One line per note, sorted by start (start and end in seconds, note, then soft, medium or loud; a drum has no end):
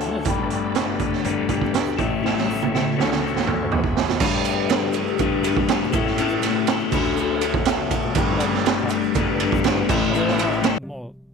0.00 0.18 D2 medium
0.00 0.27 A3 medium
0.00 0.26 C#4 medium
0.00 0.25 F#4 medium
0.00 0.29 A4 medium
0.00 0.25 C#5 medium
0.00 0.25 F#5 medium
0.00 0.22 A5 medium
0.00 0.24 C#6 medium
0.00 closed hi-hat medium
0.24 1.09 G1 medium
0.24 0.76 G3 medium
0.24 0.75 A3 medium
0.24 0.53 D4 medium
0.24 1.97 D5 medium
0.24 1.97 G5 medium
0.24 3.68 A5 medium
0.24 1.97 B5 medium
0.24 kick loud
0.24 closed hi-hat medium
0.29 0.51 G4 medium
0.29 0.49 B4 loud
0.50 0.75 D4 medium
0.50 0.77 G4 medium
0.50 0.78 B4 medium
0.50 closed hi-hat medium
0.75 1.24 A3 medium
0.75 1.01 D4 medium
0.75 0.99 G4 medium
0.75 snare loud
0.75 closed hi-hat medium
0.79 0.98 B4 medium
0.99 1.25 D4 medium
0.99 1.26 G4 soft
0.99 1.27 B4 medium
0.99 kick medium
0.99 closed hi-hat medium
1.13 snare soft
1.24 1.46 G1 loud
1.24 1.74 G3 medium
1.24 1.75 A3 medium
1.24 1.51 D4 medium
1.24 1.49 G4 medium
1.24 closed hi-hat medium
1.28 1.48 B4 medium
1.49 1.70 G1 loud
1.49 1.98 D4 medium
1.49 1.98 G4 medium
1.49 1.97 B4 medium
1.49 kick medium
1.49 closed hi-hat medium
1.61 kick medium
1.74 1.95 D2 medium
1.74 snare medium
1.74 closed hi-hat medium
1.97 2.82 A1 medium
1.97 2.21 A2 medium
1.97 2.21 E3 medium
1.97 2.22 A3 medium
1.97 2.23 C#4 medium
1.97 2.23 E4 medium
1.97 2.24 A4 medium
1.97 2.97 C#5 medium
1.97 2.97 E5 medium
1.97 3.70 C#6 medium
1.97 kick loud
1.97 closed hi-hat medium
2.22 2.72 A2 medium
2.22 2.73 E3 medium
2.22 2.49 A3 medium
2.22 2.48 C#4 medium
2.22 2.47 E4 loud
2.22 2.46 A4 medium
2.22 snare medium
2.38 snare medium
2.47 2.70 A3 soft
2.47 2.72 C#4 medium
2.47 2.73 E4 medium
2.47 2.73 A4 medium
2.62 high tom medium
2.71 2.96 A3 medium
2.71 2.96 C#4 medium
2.71 2.97 E4 medium
2.71 2.95 A4 medium
2.71 snare medium
2.96 3.40 D2 medium
2.96 3.20 D3 medium
2.96 3.20 A3 medium
2.96 3.21 C#4 medium
2.96 3.22 F#4 medium
2.96 3.23 A4 medium
2.96 3.71 C#5 medium
2.96 3.69 F#5 medium
2.96 snare medium
3.12 snare medium
3.21 3.70 D3 medium
3.21 3.70 A3 medium
3.21 3.47 C#4 medium
3.21 3.45 F#4 medium
3.21 3.43 A4 medium
3.36 snare medium
3.44 3.69 D2 loud
3.44 3.71 C#4 medium
3.44 3.70 F#4 medium
3.44 3.69 A4 medium
3.44 mid tom medium
3.70 4.14 E2 medium
3.70 4.19 E3 medium
3.70 3.97 G#3 medium
3.70 3.96 B3 medium
3.70 3.94 F#4 medium
3.70 4.21 E5 medium
3.70 4.20 F#5 medium
3.70 4.21 G#5 soft
3.70 4.21 B5 medium
3.70 floor tom medium
3.84 kick medium
3.95 4.21 G#3 soft
3.95 4.20 B3 medium
3.95 4.19 F#4 medium
3.95 snare medium
4.09 snare medium
4.20 5.04 G2 medium
4.20 4.69 G3 medium
4.20 4.70 A3 medium
4.20 4.47 D4 loud
4.20 4.45 G4 loud
4.20 4.43 B4 loud
4.20 kick loud
4.20 crash loud
4.20 shaker medium
4.44 4.71 G4 medium
4.44 4.72 B4 medium
4.44 ride medium
4.44 shaker medium
4.49 4.70 D4 medium
4.69 5.20 G3 loud
4.69 5.20 A3 loud
4.69 4.97 D4 medium
4.69 4.95 G4 medium
4.69 snare loud
4.69 ride loud
4.69 shaker medium
4.73 4.93 B4 loud
4.93 5.21 G4 medium
4.93 5.22 B4 medium
4.93 ride medium
4.93 shaker loud
4.98 5.20 D4 medium
5.07 shaker soft
5.19 5.83 G2 loud
5.19 5.45 A3 medium
5.19 5.44 D4 medium
5.19 5.43 G4 medium
5.19 kick medium
5.19 ride medium
5.19 shaker medium
5.23 5.42 B4 medium
5.43 5.94 G3 medium
5.43 5.67 A3 medium
5.43 5.67 D4 medium
5.43 5.69 G4 medium
5.43 5.70 B4 medium
5.43 ride medium
5.43 shaker loud
5.57 kick medium
5.68 5.94 A3 medium
5.68 5.92 D4 medium
5.68 5.92 G4 medium
5.68 5.92 B4 medium
5.68 snare loud
5.68 ride loud
5.68 shaker medium
5.92 6.77 A2 loud
5.92 6.16 A2 medium
5.92 6.17 E3 medium
5.92 6.19 A3 medium
5.92 6.19 C#4 medium
5.92 6.19 E4 medium
5.92 6.20 A4 medium
5.92 kick loud
5.92 ride medium
5.92 shaker loud
6.07 snare soft
6.17 6.67 A2 medium
6.17 6.67 E3 medium
6.17 6.45 A3 loud
6.17 6.44 C#4 loud
6.17 6.43 E4 loud
6.17 6.42 A4 loud
6.17 ride loud
6.17 shaker medium
6.42 6.69 A3 medium
6.42 6.69 C#4 medium
6.42 6.70 E4 medium
6.42 6.71 A4 medium
6.42 snare soft
6.42 ride medium
6.42 shaker medium
6.67 6.92 A2 medium
6.67 6.92 E3 medium
6.67 6.94 A3 medium
6.67 6.93 C#4 medium
6.67 6.93 E4 medium
6.67 snare loud
6.67 ride loud
6.67 shaker medium
6.71 6.92 A4 loud
6.92 7.76 D2 medium
6.92 7.43 D3 medium
6.92 7.16 A3 medium
6.92 7.17 C#4 medium
6.92 7.18 F#4 medium
6.92 7.19 A4 medium
6.92 kick loud
6.92 crash loud
6.92 shaker loud
7.05 shaker soft
7.16 7.43 A3 medium
7.16 7.42 C#4 medium
7.16 7.41 F#4 medium
7.16 7.40 A4 medium
7.16 shaker medium
7.41 7.66 A3 medium
7.41 7.66 C#4 medium
7.41 7.67 F#4 medium
7.41 7.69 A4 medium
7.41 ride medium
7.41 shaker medium
7.45 7.93 D3 medium
7.54 kick medium
7.65 8.16 A3 medium
7.65 7.93 C#4 medium
7.65 7.91 F#4 medium
7.65 7.90 A4 medium
7.65 snare loud
7.65 ride loud
7.65 shaker medium
7.90 8.17 C#4 medium
7.90 8.16 F#4 medium
7.90 8.18 A4 medium
7.90 kick medium
7.90 ride medium
7.90 shaker medium
8.15 9.00 G1 medium
8.15 8.63 G3 loud
8.15 8.65 A3 loud
8.15 8.42 D4 loud
8.15 8.41 G4 loud
8.15 8.39 B4 loud
8.15 kick loud
8.15 ride loud
8.15 shaker medium
8.40 8.65 D4 medium
8.40 8.65 G4 medium
8.40 8.66 B4 medium
8.40 ride medium
8.40 shaker medium
8.54 snare soft
8.64 9.15 G3 medium
8.64 9.15 A3 loud
8.64 8.93 D4 medium
8.64 8.91 G4 loud
8.64 8.89 B4 loud
8.64 snare loud
8.64 ride medium
8.64 shaker medium
8.89 9.17 G4 medium
8.89 9.18 B4 medium
8.89 ride medium
8.89 shaker loud
8.94 9.16 D4 medium
9.03 shaker soft
9.15 9.78 G1 loud
9.15 9.42 A3 medium
9.15 9.41 D4 medium
9.15 9.40 G4 medium
9.15 kick medium
9.15 ride medium
9.15 shaker medium
9.19 9.40 B4 medium
9.40 9.90 G3 medium
9.40 9.63 A3 medium
9.40 9.64 D4 medium
9.40 9.65 G4 medium
9.40 9.66 B4 loud
9.40 ride medium
9.52 kick medium
9.64 9.91 A3 medium
9.64 9.89 D4 medium
9.64 9.89 G4 medium
9.64 9.89 B4 medium
9.64 snare loud
9.64 ride loud
9.64 shaker medium
9.89 10.73 A1 loud
9.89 10.11 A2 medium
9.89 10.12 E3 medium
9.89 10.14 A3 medium
9.89 10.13 C#4 medium
9.89 10.14 E4 medium
9.89 10.15 A4 medium
9.89 kick loud
9.89 crash loud
9.89 shaker medium
10.13 10.60 A2 medium
10.13 10.61 E3 loud
10.13 10.40 A3 loud
10.13 10.38 C#4 loud
10.13 10.37 E4 loud
10.13 10.37 A4 loud
10.13 shaker medium
10.28 snare soft
10.37 10.63 A3 medium
10.37 10.62 C#4 medium
10.37 10.63 E4 medium
10.37 10.64 A4 medium
10.37 ride medium
10.37 shaker medium
10.52 shaker soft
10.61 10.78 A2 medium
10.61 10.78 E3 medium
10.61 10.78 A3 loud
10.61 10.78 C#4 medium
10.61 10.78 E4 loud
10.61 10.78 A4 loud
10.61 snare loud
10.61 ride medium
10.61 shaker medium